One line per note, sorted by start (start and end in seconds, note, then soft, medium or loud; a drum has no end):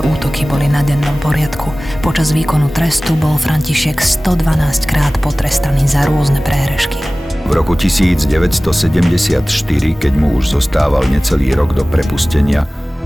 0.00 4.02 C#3 medium
0.00 0.14 F#3 medium
0.00 0.71 B3 medium
0.00 0.14 C4 medium
0.00 0.14 D#4 medium
0.00 0.71 D#4 soft
0.00 1.49 C#5 medium
0.04 1.50 F4 medium
0.53 2.02 G#3 medium
0.53 2.02 B3 medium
0.53 2.03 F4 medium
1.04 clap loud
2.03 4.14 G#3 medium
2.03 2.49 B3 soft
2.03 3.02 B3 medium
2.03 2.49 D#4 soft
2.03 2.49 F4 medium
2.03 4.14 F4 medium
3.03 4.14 B3 medium
3.03 clap loud
4.01 4.51 D#1 loud
4.01 8.03 D#3 medium
4.01 6.01 F#3 medium
4.01 6.01 C#4 soft
4.01 4.52 F4 medium
4.01 4.50 F#4 medium
4.01 4.49 D#5 loud
4.01 kick loud
4.01 closed hi-hat medium
4.31 closed hi-hat soft
4.51 7.49 F#1 loud
4.51 6.02 A#3 medium
4.51 6.03 C#4 medium
4.51 5.49 F4 medium
4.51 6.04 F#4 medium
4.51 5.48 C#5 loud
4.51 kick medium
4.51 closed hi-hat medium
4.81 closed hi-hat soft
5.03 clap loud
5.03 closed hi-hat medium
5.30 closed hi-hat medium
5.51 6.00 F4 medium
5.51 6.04 C#5 medium
5.51 closed hi-hat soft
5.79 closed hi-hat soft
6.01 6.49 F#3 soft
6.01 8.14 A#3 medium
6.01 6.76 C#4 medium
6.01 7.02 C#4 medium
6.01 6.49 F4 medium
6.01 8.54 F#4 medium
6.01 6.77 A#4 medium
6.01 closed hi-hat medium
6.53 closed hi-hat soft
6.78 7.49 C#4 medium
6.78 7.48 A#4 loud
6.78 closed hi-hat medium
7.03 8.14 C#4 medium
7.03 clap loud
7.03 closed hi-hat medium
7.30 closed hi-hat medium
7.51 8.01 D#1 loud
7.51 8.00 B3 medium
7.51 8.04 G#4 medium
7.51 kick medium
7.51 closed hi-hat medium
7.79 closed hi-hat soft
8.01 8.51 G#1 loud
8.01 11.52 G#2 medium
8.01 8.71 A#3 medium
8.01 9.49 C4 medium
8.01 8.03 F#4 medium
8.01 8.71 F#4 medium
8.01 kick loud
8.01 closed hi-hat medium
8.30 closed hi-hat soft
8.53 9.99 G#2 loud
8.53 10.03 F#3 medium
8.53 10.03 C4 medium
8.53 10.04 D#4 medium
8.53 kick medium
8.53 closed hi-hat medium
8.80 closed hi-hat soft
9.02 clap loud
9.02 closed hi-hat medium
9.30 closed hi-hat medium
9.53 closed hi-hat soft
9.79 closed hi-hat medium
10.03 10.51 G#1 loud
10.03 12.06 F#3 medium
10.03 11.03 C4 medium
10.03 12.54 D#4 medium
10.03 kick medium
10.03 closed hi-hat medium
10.53 11.49 G#1 loud
10.53 kick medium
10.53 closed hi-hat soft
10.80 kick medium
10.80 closed hi-hat medium
11.03 12.53 C4 medium
11.03 clap loud
11.03 closed hi-hat medium
11.30 closed hi-hat medium
11.52 12.49 D#2 loud
11.52 12.02 G#2 medium
11.52 12.61 A#3 medium
11.52 12.61 C4 medium
11.52 12.61 F#4 medium
11.52 12.61 G#4 medium
11.52 kick loud
11.52 closed hi-hat medium
11.79 closed hi-hat soft
12.03 12.61 G#2 medium
12.03 closed hi-hat medium
12.30 closed hi-hat soft
12.53 12.61 G#1 loud
12.53 12.61 F#3 medium
12.53 12.61 C4 medium
12.53 12.61 D#4 medium
12.53 kick loud
12.53 closed hi-hat medium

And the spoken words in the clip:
útoky boli na dennom poriadku. Počas výkonu trestu bol František 112 krát potrestaný za rôzne prehrešky. V roku 1974, keď mu už zostával necelý rok do prepustenia,